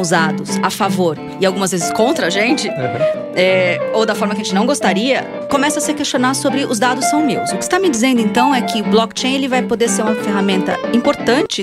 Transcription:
Already playing: nylon-string guitar E5
0.14 upright bass A1, steel-string acoustic guitar E3 G3 C4 E4 A4
0.46 upright bass B1, steel-string acoustic guitar E3 G3 C4 E4 A4
0.80 upright bass C2, steel-string acoustic guitar E3 G3 C4 E4 A4
1.13 upright bass D2, steel-string acoustic guitar D3 F3 C4 D4 A4
1.46 upright bass A#1, steel-string acoustic guitar D3 F3 C4 D4 A4
1.80 upright bass A1, steel-string acoustic guitar D3 F3 C4 D4 A4, nylon-string guitar F5
2.00 nylon-string guitar E5
2.14 upright bass G1, steel-string acoustic guitar D3 F3 B3 D4 G4, nylon-string guitar D5
2.34 nylon-string guitar F5
2.48 steel-string acoustic guitar D3 F3 B3 D4 G4, nylon-string guitar G5
2.68 nylon-string guitar E5
2.81 steel-string acoustic guitar D3 F3 B3 D4 G4, nylon-string guitar F5
3.00 nylon-string guitar D#5
3.14 upright bass E1, steel-string acoustic guitar E3 A#3 D4 G4, nylon-string guitar D5
3.34 nylon-string guitar G4
3.47 upright bass C2, steel-string acoustic guitar E3 A#3 D4 G4, nylon-string guitar A#4
3.67 nylon-string guitar D5
3.80 upright bass A#1, steel-string acoustic guitar E3 A#3 D4 G4, nylon-string guitar C5
4.00 nylon-string guitar A#4
4.14 upright bass A1, steel-string acoustic guitar E3 G3 C#4 E4 A4, nylon-string guitar A4
4.49 steel-string acoustic guitar E3 G3 C#4 E4 A4
4.81 steel-string acoustic guitar E3 G3 C#4 E4 A4, nylon-string guitar E5
5.15 upright bass E1, steel-string acoustic guitar E3 G3 A#3 D4 E4 G4 A#4
5.34 nylon-string guitar D5
5.49 steel-string acoustic guitar E3 G3 A#3 D4 E4 G4 A#4
5.68 nylon-string guitar D5
5.82 steel-string acoustic guitar E3 G3 A#3 D4 E4 G4 A#4, nylon-string guitar A#4
6.15 upright bass F1, steel-string acoustic guitar F3 C4 D4 A4
6.49 steel-string acoustic guitar F3 C4 D4 A4, nylon-string guitar G5
6.84 steel-string acoustic guitar F3 C4 D4 A4
7.02 nylon-string guitar F5
7.15 upright bass A#1, steel-string acoustic guitar C3 F3 A#3 F4 A#4
7.35 nylon-string guitar F5
7.49 steel-string acoustic guitar C3 F3 A#3 F4 A#4, nylon-string guitar D5
7.82 steel-string acoustic guitar C3 F3 A#3 F4 A#4
8.15 upright bass A1, steel-string acoustic guitar E3 G3 C#4 E4 A4
8.36 nylon-string guitar A5
8.50 steel-string acoustic guitar E3 G3 C#4 E4 A4, nylon-string guitar G5
8.63 nylon-string guitar F5
8.72 nylon-string guitar C#5
8.82 steel-string acoustic guitar E3 G3 C#4 E4 A4
9.16 upright bass A1, steel-string acoustic guitar E3 G3 C4 E4 A4
9.51 steel-string acoustic guitar E3 G3 C4 E4 A4
9.84 steel-string acoustic guitar E3 G3 C4 E4 G4 A4
10.07 steel-string acoustic guitar B4
10.17 upright bass B1, steel-string acoustic guitar B2 F3 A3 D4 A4 B4
10.39 steel-string acoustic guitar A#4
10.51 steel-string acoustic guitar B2 F3 A3 D4 A4 B4
10.71 steel-string acoustic guitar C5
10.84 steel-string acoustic guitar B2 F3 A3 D4 A4 B4 D5
11.04 steel-string acoustic guitar F5
11.18 upright bass D2, steel-string acoustic guitar D3 F3 C4 D4 A4 E5
11.39 steel-string acoustic guitar A4

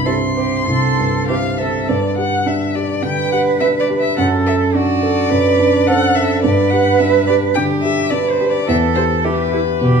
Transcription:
Already playing: grand piano C2 G2
0.05 grand piano C4 E4 G4, cello A4, violin C6
0.36 grand piano C4, cello G4
0.67 grand piano C2, cello A4
0.99 grand piano G2
1.27 grand piano C4 E4 G4, cello G4, violin F5
1.58 grand piano C4, cello A4, violin E5
1.88 grand piano G2, violin D5
2.17 grand piano G4, violin F#5
2.46 grand piano D4, violin E5
2.75 grand piano G4, violin D5
3.02 grand piano D3, cello B4, violin G5
3.32 grand piano G4, violin F#5
3.60 grand piano D4, violin E5
3.80 violin D5
3.90 grand piano G4
3.99 violin E5
4.18 grand piano F#2, cello A4, violin F#5
4.46 grand piano A4, violin E5
4.75 grand piano D4, cello F#4, violin D5
5.03 grand piano A4
5.30 grand piano F#2, cello B4
5.59 grand piano D4
5.87 grand piano C4, cello A4, violin F#5
6.15 grand piano A4, violin E5
6.42 grand piano G2, cello B4, violin D5
6.70 grand piano G4, violin F#5
6.99 grand piano D4, violin E5
7.27 grand piano G4, violin D5
7.54 grand piano D3, cello G4, violin G5
7.83 grand piano G4, violin E5
8.10 grand piano D4, cello B4, violin D5
8.30 violin C5
8.41 grand piano G4
8.50 violin D5
8.68 grand piano E2, cello A4, violin E5
8.95 grand piano G4, violin C5
9.25 grand piano E4, cello G4, violin B4
9.53 cello E4, grand piano G4
9.81 grand piano B2, cello G4

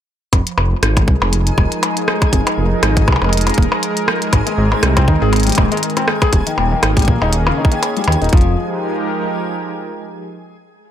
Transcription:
0.33 detuned saw bass F1, analog synth pad F3, synth texture G#3 G#5, kick, closed hi-hat, percussion blips
0.47 closed hi-hat
0.58 detuned saw bass F1, percussion blips
0.63 analog synth pad G#3
0.82 detuned saw bass G#1, analog synth pad G#4, cross-stick, closed hi-hat
0.97 kick, closed hi-hat, percussion blips
1.03 analog synth pad A#4
1.08 detuned saw bass C2, kick
1.17 analog synth pad D#4
1.22 detuned saw bass F1, percussion blips
1.33 closed hi-hat
1.47 closed hi-hat
1.58 detuned saw bass D#1, kick, percussion blips
1.72 closed hi-hat
1.83 closed hi-hat, percussion blips
1.97 closed hi-hat
2.08 cross-stick
2.22 kick, closed hi-hat, percussion blips
2.33 detuned saw bass F1, kick, closed hi-hat
2.47 closed hi-hat, percussion blips
2.58 detuned saw bass F1
2.83 detuned saw bass G#1, cross-stick, closed hi-hat, percussion blips
2.97 kick, closed hi-hat
3.08 detuned saw bass C2, kick, percussion blips
3.12 percussion blips
3.16 percussion blips
3.22 detuned saw bass F1, percussion blips
3.24 percussion blips
3.29 closed hi-hat, percussion blips
3.37 closed hi-hat
3.41 closed hi-hat
3.47 closed hi-hat, percussion blips
3.49 closed hi-hat
3.54 detuned saw bass D#1, kick, closed hi-hat
3.63 closed hi-hat
3.72 percussion blips
3.83 closed hi-hat
3.97 closed hi-hat
4.08 cross-stick, percussion blips
4.22 closed hi-hat
4.33 detuned saw bass G#1, analog synth pad D#3, kick, closed hi-hat, percussion blips
4.43 analog synth pad C4
4.47 felt piano G#3, closed hi-hat
4.58 detuned saw bass G#1, felt piano G#2
4.72 felt piano G#3, percussion blips
4.83 detuned saw bass C2, cross-stick, closed hi-hat
4.97 felt piano C4, kick, closed hi-hat, percussion blips
5.08 detuned saw bass D#2, felt piano D#4, kick
5.22 detuned saw bass G#1, felt piano G#4
5.33 closed hi-hat, percussion blips
5.36 closed hi-hat
5.40 closed hi-hat
5.43 closed hi-hat
5.47 felt piano G3, closed hi-hat
5.49 closed hi-hat
5.52 closed hi-hat
5.55 detuned saw bass D#1, felt piano G#2, kick, closed hi-hat, percussion blips
5.72 felt piano G#3, closed hi-hat
5.77 closed hi-hat
5.83 closed hi-hat
5.90 closed hi-hat
5.97 felt piano C4, closed hi-hat, percussion blips
6.08 felt piano G#3, cross-stick
6.22 felt piano G#4, kick, closed hi-hat, percussion blips
6.33 detuned saw bass D#1, kick, closed hi-hat
6.46 felt piano D#3, analog synth pad A#3, closed hi-hat
6.58 detuned saw bass D#1, felt piano D#2, percussion blips
6.72 felt piano D#3
6.77 analog synth pad G#4
6.83 detuned saw bass G#1, cross-stick, closed hi-hat, percussion blips
6.97 felt piano G3, kick, closed hi-hat
6.99 closed hi-hat
7.02 closed hi-hat
7.05 detuned saw bass A#1, felt piano A#3, kick, closed hi-hat
7.10 analog synth pad C#4
7.22 detuned saw bass D#1, felt piano D#4, percussion blips
7.33 closed hi-hat
7.47 felt piano C#3, percussion blips
7.58 felt piano D#4
7.65 kick
7.72 felt piano D#3, closed hi-hat
7.83 closed hi-hat, percussion blips
7.97 felt piano G3, closed hi-hat
8.04 detuned saw bass D#2, felt piano D#3, closed hi-hat, percussion blips
8.12 closed hi-hat
8.22 detuned saw bass D#1, felt piano D#4, closed hi-hat
8.24 closed hi-hat
8.29 detuned saw bass F1, kick, closed hi-hat
8.33 felt piano F3, analog synth pad F3, closed hi-hat
8.37 closed hi-hat
8.41 analog synth pad G#3, closed hi-hat
8.49 analog synth pad D#4
8.56 analog synth pad G4
8.63 analog synth pad A#4

